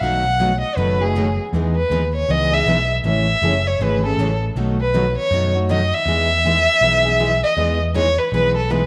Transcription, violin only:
0, 0, Header, 1, 2, 480
1, 0, Start_track
1, 0, Key_signature, 4, "major"
1, 0, Tempo, 377358
1, 17, Time_signature, 4, 2, 24, 8
1, 11278, End_track
2, 0, Start_track
2, 0, Title_t, "Violin"
2, 0, Program_c, 0, 40
2, 10, Note_on_c, 0, 78, 89
2, 762, Note_off_c, 0, 78, 0
2, 769, Note_on_c, 0, 75, 74
2, 970, Note_on_c, 0, 71, 81
2, 989, Note_off_c, 0, 75, 0
2, 1290, Note_on_c, 0, 68, 73
2, 1309, Note_off_c, 0, 71, 0
2, 1760, Note_off_c, 0, 68, 0
2, 2239, Note_on_c, 0, 71, 80
2, 2682, Note_off_c, 0, 71, 0
2, 2742, Note_on_c, 0, 73, 87
2, 2933, Note_on_c, 0, 75, 99
2, 2952, Note_off_c, 0, 73, 0
2, 3228, Note_on_c, 0, 76, 95
2, 3247, Note_off_c, 0, 75, 0
2, 3691, Note_off_c, 0, 76, 0
2, 3893, Note_on_c, 0, 76, 87
2, 4666, Note_on_c, 0, 73, 85
2, 4685, Note_off_c, 0, 76, 0
2, 4874, Note_on_c, 0, 71, 81
2, 4893, Note_off_c, 0, 73, 0
2, 5141, Note_off_c, 0, 71, 0
2, 5159, Note_on_c, 0, 69, 73
2, 5586, Note_off_c, 0, 69, 0
2, 6115, Note_on_c, 0, 71, 80
2, 6544, Note_off_c, 0, 71, 0
2, 6592, Note_on_c, 0, 73, 92
2, 7022, Note_off_c, 0, 73, 0
2, 7267, Note_on_c, 0, 75, 91
2, 7558, Note_on_c, 0, 76, 113
2, 7577, Note_off_c, 0, 75, 0
2, 9445, Note_off_c, 0, 76, 0
2, 9453, Note_on_c, 0, 75, 86
2, 9890, Note_off_c, 0, 75, 0
2, 10118, Note_on_c, 0, 73, 95
2, 10409, Note_on_c, 0, 71, 83
2, 10428, Note_off_c, 0, 73, 0
2, 10590, Note_off_c, 0, 71, 0
2, 10600, Note_on_c, 0, 71, 94
2, 10862, Note_off_c, 0, 71, 0
2, 10896, Note_on_c, 0, 69, 84
2, 11080, Note_on_c, 0, 71, 84
2, 11099, Note_off_c, 0, 69, 0
2, 11278, Note_off_c, 0, 71, 0
2, 11278, End_track
0, 0, End_of_file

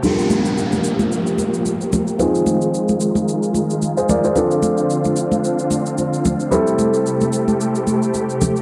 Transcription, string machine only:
0, 0, Header, 1, 2, 480
1, 0, Start_track
1, 0, Tempo, 540541
1, 30, Time_signature, 4, 2, 24, 8
1, 7652, End_track
2, 0, Start_track
2, 0, Title_t, "String machine"
2, 0, Program_c, 0, 50
2, 29, Note_on_c, 0, 67, 83
2, 30, Note_on_c, 0, 53, 75
2, 31, Note_on_c, 0, 58, 69
2, 1930, Note_off_c, 0, 67, 0
2, 1931, Note_off_c, 0, 53, 0
2, 1931, Note_off_c, 0, 58, 0
2, 1951, Note_on_c, 0, 56, 69
2, 1952, Note_on_c, 0, 65, 82
2, 1953, Note_on_c, 0, 51, 73
2, 3851, Note_off_c, 0, 56, 0
2, 3852, Note_off_c, 0, 51, 0
2, 3868, Note_on_c, 0, 50, 76
2, 3869, Note_on_c, 0, 60, 68
2, 5755, Note_off_c, 0, 65, 0
2, 5770, Note_off_c, 0, 50, 0
2, 5770, Note_off_c, 0, 60, 0
2, 5789, Note_on_c, 0, 57, 69
2, 5790, Note_on_c, 0, 48, 75
2, 5790, Note_on_c, 0, 67, 85
2, 7652, Note_off_c, 0, 48, 0
2, 7652, Note_off_c, 0, 57, 0
2, 7652, Note_off_c, 0, 67, 0
2, 7652, End_track
0, 0, End_of_file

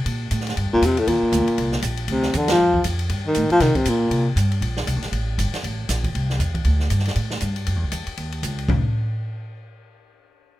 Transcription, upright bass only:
0, 0, Header, 1, 3, 480
1, 0, Start_track
1, 0, Tempo, 253593
1, 1073, Time_signature, 4, 2, 24, 8
1, 20052, End_track
2, 0, Start_track
2, 0, Title_t, "Upright bass"
2, 0, Program_c, 0, 32
2, 107, Note_on_c, 0, 46, 82
2, 575, Note_off_c, 0, 46, 0
2, 592, Note_on_c, 0, 45, 93
2, 1058, Note_off_c, 0, 45, 0
2, 1081, Note_on_c, 0, 43, 85
2, 1235, Note_on_c, 0, 41, 59
2, 1263, Note_off_c, 0, 43, 0
2, 1389, Note_off_c, 0, 41, 0
2, 1400, Note_on_c, 0, 38, 66
2, 1532, Note_off_c, 0, 38, 0
2, 1544, Note_on_c, 0, 40, 87
2, 2014, Note_off_c, 0, 40, 0
2, 2023, Note_on_c, 0, 39, 79
2, 2290, Note_off_c, 0, 39, 0
2, 2500, Note_on_c, 0, 38, 97
2, 2768, Note_off_c, 0, 38, 0
2, 2991, Note_on_c, 0, 36, 87
2, 3443, Note_off_c, 0, 36, 0
2, 3454, Note_on_c, 0, 34, 93
2, 3925, Note_off_c, 0, 34, 0
2, 3936, Note_on_c, 0, 38, 78
2, 4409, Note_off_c, 0, 38, 0
2, 4426, Note_on_c, 0, 40, 98
2, 4881, Note_off_c, 0, 40, 0
2, 4892, Note_on_c, 0, 41, 88
2, 5367, Note_off_c, 0, 41, 0
2, 5385, Note_on_c, 0, 41, 87
2, 5850, Note_off_c, 0, 41, 0
2, 5861, Note_on_c, 0, 43, 80
2, 6332, Note_off_c, 0, 43, 0
2, 6355, Note_on_c, 0, 45, 93
2, 6616, Note_off_c, 0, 45, 0
2, 6815, Note_on_c, 0, 48, 93
2, 7084, Note_off_c, 0, 48, 0
2, 7302, Note_on_c, 0, 46, 84
2, 7759, Note_off_c, 0, 46, 0
2, 7770, Note_on_c, 0, 48, 84
2, 8246, Note_off_c, 0, 48, 0
2, 8255, Note_on_c, 0, 43, 96
2, 8717, Note_off_c, 0, 43, 0
2, 8728, Note_on_c, 0, 34, 86
2, 9204, Note_off_c, 0, 34, 0
2, 9213, Note_on_c, 0, 36, 89
2, 9384, Note_off_c, 0, 36, 0
2, 9384, Note_on_c, 0, 34, 53
2, 9517, Note_off_c, 0, 34, 0
2, 9528, Note_on_c, 0, 33, 64
2, 9677, Note_off_c, 0, 33, 0
2, 9689, Note_on_c, 0, 33, 79
2, 10165, Note_off_c, 0, 33, 0
2, 10183, Note_on_c, 0, 31, 93
2, 10449, Note_off_c, 0, 31, 0
2, 10664, Note_on_c, 0, 33, 82
2, 11133, Note_off_c, 0, 33, 0
2, 11148, Note_on_c, 0, 34, 84
2, 11615, Note_off_c, 0, 34, 0
2, 11636, Note_on_c, 0, 36, 80
2, 12088, Note_off_c, 0, 36, 0
2, 12100, Note_on_c, 0, 40, 88
2, 12571, Note_off_c, 0, 40, 0
2, 12585, Note_on_c, 0, 38, 87
2, 13053, Note_off_c, 0, 38, 0
2, 13070, Note_on_c, 0, 43, 89
2, 13536, Note_off_c, 0, 43, 0
2, 13549, Note_on_c, 0, 45, 82
2, 14015, Note_off_c, 0, 45, 0
2, 14042, Note_on_c, 0, 43, 91
2, 14502, Note_off_c, 0, 43, 0
2, 14523, Note_on_c, 0, 42, 82
2, 14686, Note_off_c, 0, 42, 0
2, 14686, Note_on_c, 0, 40, 56
2, 14819, Note_off_c, 0, 40, 0
2, 14831, Note_on_c, 0, 37, 58
2, 14980, Note_off_c, 0, 37, 0
2, 14990, Note_on_c, 0, 40, 88
2, 15253, Note_off_c, 0, 40, 0
2, 15475, Note_on_c, 0, 39, 79
2, 15939, Note_off_c, 0, 39, 0
2, 15950, Note_on_c, 0, 37, 86
2, 16416, Note_off_c, 0, 37, 0
2, 16440, Note_on_c, 0, 29, 87
2, 16698, Note_off_c, 0, 29, 0
2, 20052, End_track
3, 0, Start_track
3, 0, Title_t, "Muted upright bass strokes"
3, 2312, Note_on_c, 9, 29, 39
3, 2501, Note_off_c, 9, 29, 0
3, 2784, Note_on_c, 9, 29, 39
3, 2973, Note_off_c, 9, 29, 0
3, 6627, Note_on_c, 9, 29, 38
3, 6817, Note_off_c, 9, 29, 0
3, 7100, Note_on_c, 9, 29, 38
3, 7289, Note_off_c, 9, 29, 0
3, 10464, Note_on_c, 9, 29, 37
3, 10653, Note_off_c, 9, 29, 0
3, 15271, Note_on_c, 9, 29, 40
3, 15461, Note_off_c, 9, 29, 0
3, 20052, End_track
0, 0, End_of_file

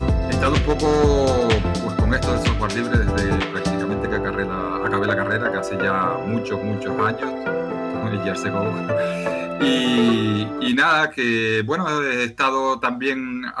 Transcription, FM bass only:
0, 0, Header, 1, 2, 480
1, 0, Start_track
1, 0, Tempo, 476190
1, 84, Time_signature, 4, 2, 24, 8
1, 10766, End_track
2, 0, Start_track
2, 0, Title_t, "FM bass"
2, 0, Program_c, 0, 39
2, 84, Note_on_c, 0, 29, 91
2, 303, Note_off_c, 0, 29, 0
2, 323, Note_on_c, 0, 29, 96
2, 1022, Note_off_c, 0, 29, 0
2, 1044, Note_on_c, 0, 29, 97
2, 1262, Note_off_c, 0, 29, 0
2, 1284, Note_on_c, 0, 29, 92
2, 1381, Note_off_c, 0, 29, 0
2, 1658, Note_on_c, 0, 41, 100
2, 1735, Note_off_c, 0, 41, 0
2, 2003, Note_on_c, 0, 28, 93
2, 2222, Note_off_c, 0, 28, 0
2, 2244, Note_on_c, 0, 28, 92
2, 2408, Note_off_c, 0, 28, 0
2, 3097, Note_on_c, 0, 28, 96
2, 3311, Note_off_c, 0, 28, 0
2, 3337, Note_on_c, 0, 28, 92
2, 3415, Note_off_c, 0, 28, 0
2, 10766, End_track
0, 0, End_of_file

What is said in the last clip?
He estado un poco pues, con esto del software libre desde prácticamente que acabé la, carrera, que hace ya muchos, muchos años, years ago. Y, y, nada, que bueno, he estado también